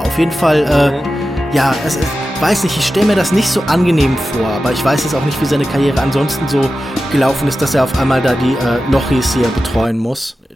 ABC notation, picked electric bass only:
X:1
M:6/8
L:1/8
Q:3/8=61
K:Cphr
V:1 name="Picked electric bass" clef=bass
D,, D,, D,, D,, D,, B,,, | C,, C,, C,, G,,, C,, G,,, | F,,, F,,, C,, F,,, F,,, B,,, | C,, C,, C,, G,,, C,, G,,, |
F,,, F,,, C,, F,,, F,,, F,,, |]